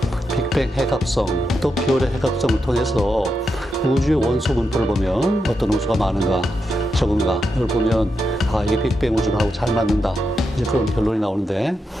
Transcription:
0.02 fingered electric bass A#1, kick, closed hi-hat
0.29 clean electric guitar F4 A4 D5, closed hi-hat
0.52 fingered electric bass A1, kick, cross-stick, closed hi-hat
0.78 clean electric guitar F4 A4 D5, closed hi-hat
1.01 fingered electric bass A#1, kick, closed hi-hat
1.27 clean electric guitar F4 A4 D5, closed hi-hat
1.50 fingered electric bass F1, kick, snare, closed hi-hat
1.77 clean electric guitar F4 A4 D5, snare, closed hi-hat
1.89 snare
2.00 fingered electric bass F#1, kick, closed hi-hat
2.26 clean electric guitar F4 A#4 C#5, closed hi-hat
2.49 fingered electric bass C#2, kick, cross-stick, closed hi-hat
2.76 clean electric guitar F4 A#4 C#5, closed hi-hat
2.99 fingered electric bass A#1, kick, closed hi-hat
3.25 clean electric guitar F4 A#4 C#5, closed hi-hat
3.47 fingered electric bass D2, kick, cross-stick, closed hi-hat
3.73 clean electric guitar F4 A#4 C#5, closed hi-hat
3.97 fingered electric bass D#2, kick, closed hi-hat
4.22 clean electric guitar G4 A#4 D5, closed hi-hat
4.45 fingered electric bass C2, kick, cross-stick, closed hi-hat
4.73 clean electric guitar G4 A#4 D5, closed hi-hat
4.96 fingered electric bass A#1, kick, closed hi-hat
5.22 clean electric guitar G4 A#4 D5, closed hi-hat
5.45 fingered electric bass A1, muted clean electric guitar stroke, kick, cross-stick, closed hi-hat
5.72 clean electric guitar G4 A#4 D5, closed hi-hat
5.94 fingered electric bass A#1, kick, closed hi-hat
6.20 clean electric guitar F4 A4 D5, closed hi-hat
6.44 fingered electric bass A1, kick, cross-stick, closed hi-hat
6.70 clean electric guitar F4 A4 D5, closed hi-hat
6.93 fingered electric bass D2, muted clean electric guitar stroke, kick, closed hi-hat
7.19 clean electric guitar F4 A4 D5, closed hi-hat
7.43 fingered electric bass A1, kick, cross-stick, closed hi-hat
7.69 clean electric guitar F4 A4 D5, closed hi-hat
7.92 fingered electric bass A#1, kick, closed hi-hat
8.19 clean electric guitar F4 A4 D5, closed hi-hat
8.40 fingered electric bass C2, kick, cross-stick, closed hi-hat
8.67 clean electric guitar F4 A4 D5, closed hi-hat
8.91 fingered electric bass D2, kick, closed hi-hat
9.17 fingered electric bass A#1, clean electric guitar F4 A4 D5, closed hi-hat
9.40 fingered electric bass F1, kick, cross-stick, closed hi-hat
9.67 clean electric guitar F4 A4 D5, closed hi-hat
9.89 fingered electric bass F#1, kick, closed hi-hat
10.16 clean electric guitar F4 A#4 C#5, closed hi-hat
10.38 fingered electric bass C#2, kick, snare, closed hi-hat
10.65 clean electric guitar F4 A#4 C#5, closed hi-hat
10.87 fingered electric bass A#1, kick, closed hi-hat

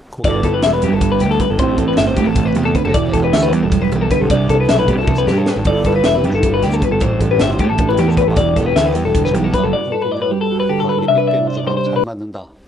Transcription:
0.24 picked electric bass G1, clean electric guitar G2 G3 B3 E4 A4 D5, kick, closed hi-hat
0.43 picked electric bass G1, clean electric guitar A4 B4, kick, closed hi-hat
0.54 clean electric guitar B4
0.62 picked electric bass E1, clean electric guitar E5, snare, closed hi-hat
0.73 clean electric guitar B4
0.82 picked electric bass G2, clean electric guitar G3 G4, closed hi-hat
0.93 picked electric bass G1, clean electric guitar A4
1.01 kick, closed hi-hat
1.12 clean electric guitar B4
1.20 picked electric bass D2, clean electric guitar G4, closed hi-hat
1.31 clean electric guitar A4
1.40 clean electric guitar G2 B4, kick, closed hi-hat
1.50 picked electric bass G1, clean electric guitar A4
1.59 picked electric bass A1, clean electric guitar A2 A3 C4 E4 G4 C5, kick, closed hi-hat
1.78 picked electric bass A1, clean electric guitar G4 A4, kick, closed hi-hat
1.88 clean electric guitar B4
1.97 picked electric bass G1, clean electric guitar E5, snare, closed hi-hat
2.07 clean electric guitar C5
2.16 picked electric bass A2, clean electric guitar A3 G4, kick, closed hi-hat
2.27 picked electric bass A1, clean electric guitar A4
2.35 clean electric guitar B2, kick, closed hi-hat
2.46 clean electric guitar B4
2.55 picked electric bass E2, clean electric guitar C3 G4, closed hi-hat
2.65 clean electric guitar A4
2.75 clean electric guitar D3 B4, kick, closed hi-hat
2.85 picked electric bass F#1, clean electric guitar A4
2.94 picked electric bass E1, clean electric guitar E3 E4 D5, kick, closed hi-hat
3.13 picked electric bass E1, clean electric guitar G4 A4, kick, closed hi-hat
3.24 clean electric guitar B4
3.33 picked electric bass D2, clean electric guitar E5, snare, closed hi-hat
3.43 clean electric guitar B4
3.53 picked electric bass E2, clean electric guitar G3 G4, closed hi-hat
3.63 picked electric bass E1, clean electric guitar A4
3.72 clean electric guitar F#3, kick, snare, closed hi-hat
3.82 clean electric guitar B4
3.92 picked electric bass B1, clean electric guitar E3 G4, closed hi-hat
4.01 clean electric guitar A4
4.11 clean electric guitar D3 B4, kick, snare, closed hi-hat
4.21 picked electric bass B1, clean electric guitar A4
4.30 picked electric bass C2, clean electric guitar C3 D4 D5, kick, closed hi-hat
4.49 picked electric bass C2, clean electric guitar A4, kick, closed hi-hat
4.60 clean electric guitar B4
4.69 picked electric bass B1, clean electric guitar E5, snare, closed hi-hat
4.79 clean electric guitar B4
4.88 picked electric bass C3, clean electric guitar G3 G4, kick, closed hi-hat
4.98 picked electric bass C2, clean electric guitar A4
5.07 clean electric guitar C3, kick, high tom
5.18 clean electric guitar B4
5.27 picked electric bass G2, clean electric guitar B2 G4, snare
5.38 clean electric guitar A4
5.46 clean electric guitar A2 B4, snare
5.56 picked electric bass G#1, clean electric guitar A4
5.65 picked electric bass G1, clean electric guitar G2 G3 B3 E4 D5, kick, closed hi-hat
5.69 clean electric guitar A4
5.84 picked electric bass G1, clean electric guitar A4 B4, kick, closed hi-hat
5.96 clean electric guitar B4
6.04 picked electric bass E1, clean electric guitar E5, snare, closed hi-hat
6.15 clean electric guitar B4
6.23 picked electric bass G2, clean electric guitar G3 G4, closed hi-hat
6.33 picked electric bass G1, clean electric guitar A4
6.43 kick, closed hi-hat
6.54 clean electric guitar B4
6.62 picked electric bass D2, clean electric guitar G4, snare, closed hi-hat
6.74 clean electric guitar A4
6.82 clean electric guitar G2 B4, kick, closed hi-hat
6.91 picked electric bass G1, clean electric guitar A4
7.00 picked electric bass A1, clean electric guitar A2 E4 C5, kick, closed hi-hat
7.21 picked electric bass A1, clean electric guitar G4 A4, kick, closed hi-hat
7.31 clean electric guitar B4
7.39 picked electric bass G1, clean electric guitar E5, snare, closed hi-hat
7.51 clean electric guitar C5
7.59 picked electric bass A2, clean electric guitar A3 G4, kick, closed hi-hat
7.70 picked electric bass A1, clean electric guitar A4
7.78 clean electric guitar D4, kick, closed hi-hat
7.89 clean electric guitar E4 B4
7.97 picked electric bass E2, clean electric guitar E3 G4, snare, closed hi-hat
8.08 clean electric guitar A4
8.17 clean electric guitar E4 B4, kick, closed hi-hat
8.27 picked electric bass A1, clean electric guitar A4
8.36 picked electric bass E1, clean electric guitar E3 E4 D5, kick, closed hi-hat
8.56 picked electric bass E1, clean electric guitar G4 A4, kick, closed hi-hat
8.66 clean electric guitar B4
8.75 picked electric bass D2, clean electric guitar E5, snare, closed hi-hat
8.86 clean electric guitar B4
8.95 picked electric bass E2, clean electric guitar G3 G4, closed hi-hat
9.05 picked electric bass E1, clean electric guitar A4
9.15 clean electric guitar D3, kick, closed hi-hat
9.25 clean electric guitar B4
9.34 picked electric bass B1, clean electric guitar E3 G4, closed hi-hat
9.44 clean electric guitar A4
9.54 clean electric guitar F#3 B4, kick, closed hi-hat
9.64 picked electric bass F#1, clean electric guitar A4
9.73 clean electric guitar G2 F#4 D5
9.92 clean electric guitar A4 B4
10.02 clean electric guitar B4
10.11 clean electric guitar D5
10.22 clean electric guitar B4
10.31 clean electric guitar G3 G4
10.41 clean electric guitar A4
10.51 clean electric guitar F#4
10.60 clean electric guitar B4
10.69 clean electric guitar D3 G4 A4
10.80 clean electric guitar A4
10.89 clean electric guitar F#4 B4
10.99 clean electric guitar A4
11.08 clean electric guitar C3 D4 E5
11.18 clean electric guitar B4
11.28 clean electric guitar D5 E5
11.47 clean electric guitar C5
11.57 clean electric guitar D5
11.67 clean electric guitar G3 C5
11.77 clean electric guitar C5
11.86 clean electric guitar D4
11.96 clean electric guitar B4

